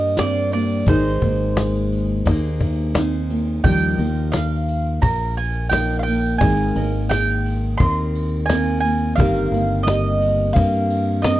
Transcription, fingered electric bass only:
0.00 0.83 G2 medium
0.87 1.20 G#1 loud
1.21 2.21 G#1 medium
2.26 3.60 D#2 medium
3.64 3.97 D#2 medium
3.98 4.98 D#2 medium
5.03 6.37 A#1 medium
6.41 6.74 G#1 medium
6.75 7.75 G#1 loud
7.80 9.14 D#2 medium
9.18 9.51 G1 loud
9.52 10.51 G1 loud
10.56 11.40 G2 medium

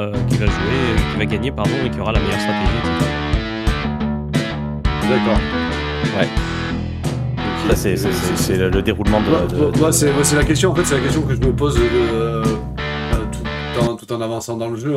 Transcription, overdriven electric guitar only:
0.13 0.41 E2 medium
0.13 0.41 B2 medium
0.47 0.97 E2 loud
0.47 0.97 B2 medium
0.47 0.97 E3 loud
0.97 1.13 D3 medium
0.97 1.13 A3 loud
1.14 1.30 D3 medium
1.14 1.30 A3 medium
1.31 1.58 D3 medium
1.31 1.58 A3 medium
1.64 1.81 A3 loud
1.64 1.81 E4 loud
1.82 2.09 D3 medium
1.82 2.09 A3 medium
2.15 2.31 D3 medium
2.15 2.32 A3 medium
2.33 2.65 G#3 medium
2.33 2.66 D#4 loud
2.33 2.66 G#4 loud
2.67 2.82 D3 loud
2.67 2.83 A3 medium
2.84 2.99 E3 medium
2.84 3.00 B3 medium
3.01 3.33 D3 medium
3.01 3.33 A3 loud
3.01 3.33 D4 medium
3.34 3.67 A3 medium
3.34 3.67 E4 medium
3.34 3.67 A4 loud
3.67 3.83 D3 loud
3.67 3.83 A3 loud
3.84 3.99 D3 medium
3.84 3.99 A3 medium
4.00 4.28 D3 medium
4.00 4.28 A3 medium
4.34 4.50 A3 medium
4.34 4.50 E4 loud
4.51 4.78 D3 medium
4.51 4.78 A3 medium
4.85 5.01 D3 medium
4.85 5.01 A3 medium
5.02 5.35 G#3 medium
5.02 5.35 D#4 medium
5.02 5.35 G#4 loud
5.36 5.51 D3 medium
5.36 5.52 A3 loud
5.53 5.68 E3 medium
5.53 5.69 B3 medium
5.70 6.03 D3 medium
5.70 6.02 A3 medium
5.70 6.03 D4 medium
6.04 6.36 A3 medium
6.04 6.36 E4 medium
6.04 6.37 A4 medium
6.37 6.69 E2 medium
6.37 6.69 B2 medium
6.37 6.69 E3 medium
6.70 7.01 E2 medium
6.70 7.01 B2 medium
7.04 7.34 E2 medium
7.04 7.34 B2 medium
7.37 7.70 E2 medium
7.37 7.70 B2 medium
7.37 7.70 E3 medium
7.71 8.02 E2 medium
7.71 8.02 B2 medium
8.05 8.37 E2 medium
8.05 8.37 B2 medium
8.05 8.38 E3 medium
8.39 8.70 E2 medium
8.39 8.70 B2 medium
8.73 9.03 E2 medium
8.73 9.04 B2 medium
9.06 9.38 E2 medium
9.06 9.38 B2 medium
9.06 9.39 E3 loud
9.40 9.71 E2 medium
9.40 9.71 B2 medium
9.74 10.05 E2 medium
9.74 10.05 B2 medium
10.07 10.39 E2 medium
10.07 10.40 B2 medium
10.07 10.40 E3 medium
10.41 10.72 E2 medium
10.41 10.73 B2 medium
10.75 11.08 E2 medium
10.75 11.08 B2 medium
10.75 11.08 E3 medium
11.09 11.40 E2 medium
11.09 11.40 B2 medium
11.42 11.73 E2 medium
11.42 11.74 B2 medium
11.75 12.08 D3 medium
11.75 12.09 A3 medium
11.75 12.09 D4 medium
12.10 12.41 D3 medium
12.10 12.41 A3 medium
12.43 12.75 D3 medium
12.43 12.75 A3 medium
12.78 13.10 D3 medium
12.78 13.10 A3 medium
12.78 13.11 D4 medium
13.12 13.43 D3 medium
13.12 13.43 A3 medium
13.45 13.78 D3 medium
13.45 13.78 A3 medium
13.45 13.78 D4 medium
13.79 13.87 D3 medium
13.79 13.87 A3 medium

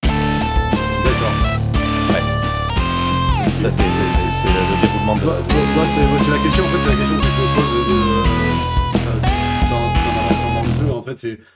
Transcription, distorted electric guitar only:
0.05 0.37 D2 medium
0.05 0.37 A2 medium
0.05 0.37 D3 medium
0.39 0.69 D2 medium
0.39 0.70 A2 medium
0.73 1.04 D2 medium
0.73 1.04 A2 medium
1.07 1.39 D2 medium
1.07 1.39 A2 medium
1.07 1.39 D3 medium
1.41 1.72 D2 medium
1.41 1.72 A2 medium
1.75 2.07 D2 medium
1.75 2.07 A2 medium
1.75 2.08 D3 medium
2.11 2.41 D2 medium
2.11 2.41 A2 medium
2.43 2.74 D2 medium
2.43 2.75 A2 medium
2.76 3.09 F2 medium
2.76 3.10 C3 medium
2.76 3.10 F3 medium
3.11 3.43 F2 medium
3.11 3.43 C3 medium
3.45 3.76 F2 medium
3.45 3.76 C3 medium
3.77 4.11 F2 medium
3.77 4.11 C3 medium
3.77 4.12 F3 medium
4.12 4.44 F2 medium
4.12 4.45 C3 medium
4.47 4.79 F2 medium
4.47 4.80 C3 medium
4.47 4.81 F3 loud
4.81 5.13 F2 medium
4.81 5.13 C3 medium
5.16 5.48 F2 medium
5.16 5.48 C3 medium
5.50 5.83 C#3 medium
5.50 5.83 G#3 medium
5.50 5.83 C#4 medium
5.85 6.16 C#3 medium
5.85 6.16 G#3 medium
6.18 6.50 C#3 medium
6.18 6.50 G#3 medium
6.52 6.85 C#3 medium
6.52 6.85 G#3 medium
6.52 6.86 C#4 medium
6.87 7.18 C#3 medium
6.87 7.18 G#3 medium
7.22 7.54 C#3 medium
7.22 7.55 G#3 medium
7.22 7.55 C#4 medium
7.56 7.87 C#3 medium
7.56 7.87 G#3 medium
7.89 8.21 C#3 medium
7.89 8.21 G#3 medium
8.24 8.57 E2 medium
8.24 8.57 B2 medium
8.24 8.57 E3 medium
8.58 8.90 E2 medium
8.58 8.90 B2 medium
8.94 9.25 E2 medium
8.94 9.24 B2 medium
9.27 9.59 E2 medium
9.27 9.60 B2 medium
9.27 9.60 E3 medium
9.62 9.93 E2 medium
9.62 9.93 B2 medium
9.95 10.28 E2 medium
9.95 10.28 B2 medium
9.95 10.28 E3 medium
10.29 10.60 E2 medium
10.29 10.61 B2 medium
10.64 10.93 E2 medium
10.64 10.93 B2 medium

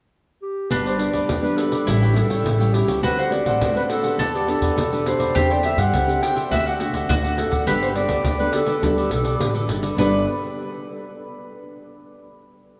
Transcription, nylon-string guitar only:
0.70 1.26 G2 medium
0.70 0.95 G3 medium
0.70 0.95 B3 medium
0.70 0.95 D4 medium
0.98 1.38 G3 medium
0.98 1.38 B3 soft
0.98 1.38 D4 medium
1.27 1.83 D3 medium
1.41 1.81 G3 medium
1.41 1.82 B3 medium
1.41 1.82 D4 medium
1.85 2.41 A2 medium
1.85 2.03 G3 medium
1.85 2.03 C#4 medium
1.85 2.04 E4 medium
2.13 2.42 G3 soft
2.13 2.42 C#4 medium
2.13 2.42 E4 medium
2.43 2.99 E3 medium
2.58 2.98 G3 medium
2.58 2.98 C#4 medium
2.58 2.98 E4 medium
3.02 3.58 D3 medium
3.02 3.20 A3 medium
3.02 3.20 C4 medium
3.02 3.20 F#4 medium
3.29 3.70 A3 soft
3.29 3.70 C4 soft
3.29 3.70 F#4 medium
3.59 4.16 A2 medium
3.75 4.00 A3 medium
3.75 4.00 C4 medium
3.75 4.00 F#4 medium
4.03 4.43 B3 medium
4.03 4.43 D4 medium
4.03 4.44 G4 medium
4.19 4.74 E3 medium
4.47 4.75 B3 medium
4.47 4.75 D4 medium
4.47 4.75 G4 medium
4.76 5.32 B2 medium
4.91 5.31 B3 medium
4.91 5.31 D4 medium
4.91 5.31 G4 medium
5.35 5.90 E3 medium
5.35 5.60 C4 medium
5.35 5.60 D4 medium
5.35 5.60 G4 medium
5.63 5.91 C4 soft
5.63 5.91 D4 medium
5.63 5.92 G4 medium
5.93 6.48 E3 medium
6.07 6.46 C4 medium
6.07 6.47 D4 medium
6.07 6.47 G4 medium
6.50 7.06 D3 medium
6.50 6.75 A3 medium
6.50 6.75 D4 medium
6.50 6.76 F#4 medium
6.80 7.19 A3 medium
6.80 7.19 D4 medium
6.80 7.19 F#4 medium
7.09 7.64 A2 soft
7.24 7.62 A3 medium
7.24 7.63 D4 medium
7.24 7.63 F#4 medium
7.66 8.22 G3 medium
7.66 7.91 B3 medium
7.66 7.91 D4 medium
7.66 7.92 A4 medium
7.94 8.22 B3 medium
7.94 8.23 D4 medium
7.94 8.23 A4 soft
8.23 8.79 D3 medium
8.40 8.64 B3 medium
8.40 8.64 D4 medium
8.40 8.64 A4 medium
8.66 8.77 B3 medium
8.66 8.77 D4 medium
8.66 8.77 A4 medium
8.82 9.37 G3 medium
8.82 9.07 B3 medium
8.82 9.07 D4 medium
8.82 9.07 A4 medium
9.10 9.50 B3 medium
9.10 9.50 D4 soft
9.10 9.50 A4 medium
9.39 9.95 D3 medium
9.54 9.93 B3 medium
9.54 9.93 D4 medium
9.54 9.93 A4 medium
9.96 10.77 G3 medium
9.96 10.77 B3 medium
9.96 10.77 D4 medium
9.96 10.77 A4 medium

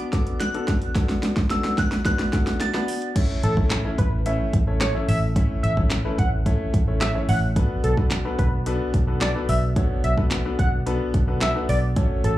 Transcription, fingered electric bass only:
3.44 3.84 A1 loud
3.98 4.39 A1 medium
4.54 4.94 A1 medium
5.08 5.49 A1 medium
5.63 6.04 A1 loud
6.18 6.59 A1 medium
6.74 7.15 A1 medium
7.29 7.70 A1 loud
7.84 8.25 B1 medium
8.39 8.80 B1 medium
8.94 9.35 B1 medium
9.49 9.90 B1 medium
10.04 10.45 B1 loud
10.59 11.00 B1 medium
11.14 11.55 B1 medium
11.69 12.10 B1 medium
12.24 12.38 A1 loud

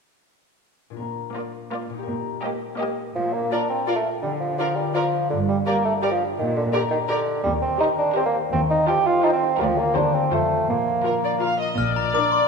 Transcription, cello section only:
1.00 1.29 A#2 soft
2.07 2.36 A#2 soft
3.17 3.46 A#2 soft
4.23 4.53 D3 soft
5.31 5.61 G2 soft
6.39 6.68 A#2 soft
7.46 7.74 D#2 medium
8.53 8.81 D#2 medium
9.60 9.89 D2 medium
9.97 10.25 D#2 medium
10.32 10.61 F2 medium
10.69 10.98 A#2 medium
11.79 12.07 A#2 soft

